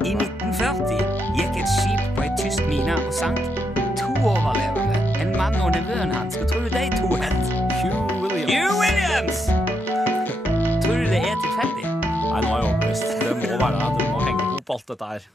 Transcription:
0.01 A3 A4 D5, low bongo
0.10 D2
0.20 low bongo, high timbale, claves
0.40 F#3 F#4 F#5, high timbale
0.59 B1 F#3 F#4 F#5, high timbale, low timbale, claves
0.80 A1 D5, low bongo
0.98 G1 G3 G4 G5, high bongo, high timbale, long guiro
1.19 A5, high timbale
1.28 E1
1.39 B3 B4 D5, high bongo, high timbale, short guiro, claves
1.58 G3 G4 G5 A5, high bongo, short guiro
1.62 G5
1.68 G1
1.78 high bongo, high timbale, long guiro
1.98 B3 B4 D5, high bongo, high timbale, claves
2.17 B1 F#5, high bongo, low bongo, short guiro
2.38 G3 G4 E5 G5, high bongo, short guiro
2.57 E1 B4, high bongo, high timbale, long guiro, claves
2.78 G3 G4 G5, high bongo
2.87 D2
2.97 high bongo, high timbale, short guiro
3.17 B3 B4 E5, short guiro
3.26 E1
3.36 high bongo, high timbale, long guiro, claves
3.57 G3 G4 G5, high bongo, high timbale
3.76 B1 G3 G4 G5, high bongo, low bongo, high timbale, low timbale, short guiro, claves
3.96 G5, high bongo, short guiro
4.15 A1 G3 G4 E5 G5, high bongo, high timbale, long guiro
4.36 A5, high timbale
4.45 G1
4.55 C#4 C#5 E5, high bongo, high timbale, short guiro, claves
4.75 G3 G4 G5, high bongo, short guiro
4.84 A1
4.94 E5, high bongo, high timbale, long guiro
5.15 C#4 C#5 E5, high bongo, high timbale, claves
5.33 C#2, high bongo, low bongo, short guiro
5.53 F#3 F#4 F#5, high bongo, short guiro
5.72 D2, high bongo, high timbale, long guiro, claves
5.93 F#3 F#4 F#5, high bongo
6.03 C2
6.12 high bongo, high timbale, short guiro
6.31 A3 A4 D5, short guiro
6.42 D2
6.52 high bongo, high timbale, long guiro, claves
6.72 F#3 F#4 F#5, high bongo, high timbale
6.91 A1 F#3 F#4 F#5, high timbale, low timbale, short guiro, claves
7.11 low bongo, short guiro
7.30 B1 F#3 F#4 F#5, high bongo, high timbale, long guiro
7.51 F#5, high timbale
7.70 F#3 F#4 F#5, high bongo, high timbale, short guiro, claves
7.89 B1 B3 B4 D5 A5, high bongo, short guiro
8.00 F#2
8.09 high bongo, high timbale, long guiro
8.29 B3 B4 D5, high bongo, high timbale, claves
8.49 G5, high bongo, low bongo, short guiro
8.69 F#3 F#4 F#5, high bongo, short guiro
8.88 D2 D5, high bongo, high timbale, long guiro, claves
9.08 A3 A4 D5 E5, high bongo
9.28 high bongo, high timbale, short guiro
9.47 D2 F#3 F#4 F#5, short guiro
9.56 A1
9.67 A3 A4 D5, high bongo, high timbale, long guiro, claves
9.87 A3 A4 D5 F#5, high bongo, high timbale
10.06 high bongo, low bongo, high timbale, low timbale, short guiro, claves
10.26 A3 A4 B4, high bongo, short guiro
10.45 A1 E3 E4 E5, high bongo, high timbale, long guiro
10.65 high timbale
10.84 E3 E4 E5, high bongo, high timbale, short guiro, claves
11.04 A1 A3 A4 B4, high bongo, short guiro
11.14 E2
11.23 B5, high bongo, high timbale, long guiro
11.43 A3 A4 B4, high bongo, high timbale, claves
11.63 high bongo, low bongo, short guiro
11.82 E3 E4 E5, high bongo, short guiro
12.02 D2 A5, high bongo, high timbale, long guiro, claves
12.22 A3 A4 D5, high bongo
12.42 F#5, high bongo, high timbale, short guiro
12.61 D2 E3 E4 D#5 E5, short guiro
12.71 A1
12.77 E5
12.81 A3 A4 D5, high bongo, high timbale, long guiro, claves
13.01 A3 A4 D5, high bongo, high timbale
13.21 high bongo, low bongo, high timbale, short guiro, claves
13.40 F#3 F#4 A4, high bongo, short guiro
13.60 B1 D3 D4 D5 A5, high bongo, high timbale, long guiro
13.80 A5, high timbale
13.99 D3 D4 D5, high bongo, high timbale, short guiro, claves
14.19 B1 F#3 F#4 A4 C6, high bongo, short guiro
14.29 F#2
14.39 high bongo, high timbale, long guiro

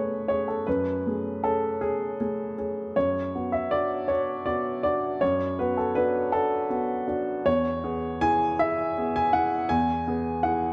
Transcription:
Already playing: F#2 A3 C#4 G#4 B4 C#5
0.28 C#4 G#4 C#5
0.48 A4
0.67 F#2 B4
1.07 A3 G#4
1.44 C#4 G#4 A4
1.81 C#4 G#4
2.20 A3 G#4
2.58 C#4 G#4
2.96 F#2 C#5
3.35 B3 F#4
3.52 E5
3.71 D4 F#4 D5
4.08 D4 F#4 C#5
4.46 B3 F#4 D5
4.83 D4 F#4 D5
5.21 F#2 C#5
5.59 B3 F#4 B4
5.77 A4
5.95 D4 F#4 B4
6.32 D4 F#4 A4
6.70 B3 F#4
7.08 D4 F#4
7.46 E2 C#5
7.83 B3 G#4
8.21 E4 G#4 G#5
8.59 E4 G#4 E5
8.98 B3 G#4
9.16 G#5
9.33 E4 G#4 F#5
9.69 E2 G#5
10.07 B3 G#4
10.43 E4 G#4 F#5

